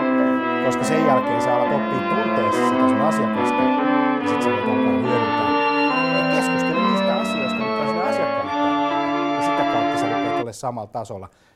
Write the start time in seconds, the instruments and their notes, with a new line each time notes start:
Already playing: cello C3, viola E4
0.18 violin D5
0.39 cello B2, violin E5
0.81 cello A2, viola C4, violin E5
1.02 violin C5
1.23 cello B2, viola D4, violin D5
1.66 cello A2, viola F4, violin C5
1.89 cello G2
2.10 cello A2
2.51 cello B2, viola E4
2.73 cello C3
2.93 cello A2
3.35 cello B2, viola D4, violin B4
3.58 cello C3
3.78 cello D3, viola C4, violin A4
4.20 cello D3, viola B3, violin B4
4.41 cello B2
4.63 cello C3, viola A3
5.05 cello A#2, viola D4, violin A#4 F6
5.27 violin A4
5.48 cello D3, violin A#4
5.90 cello E3, viola C4, violin C5
6.12 violin D5
6.32 cello F3, violin A#4
6.74 cello G3, viola A#3, violin C5 E6
6.96 violin D5
7.17 cello G2, violin E5
7.60 cello A2, viola A3, violin E5 C#6
7.82 violin C#5
8.02 cello A#2, viola C#4, violin D5
8.46 cello D3, viola D4, violin F5 D6
8.91 viola E4
9.14 viola F4
9.36 viola D4
9.58 viola E4
9.79 viola F4
10.01 viola G4
10.24 viola F4